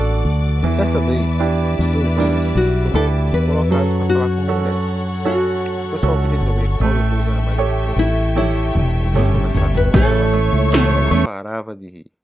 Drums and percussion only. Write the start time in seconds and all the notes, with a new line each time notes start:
8.36 high tom
8.75 mid tom
9.14 mid tom
9.34 mid tom
9.55 floor tom
9.74 floor tom
9.94 kick, open hi-hat, crash
10.33 open hi-hat
10.72 snare, open hi-hat
11.11 open hi-hat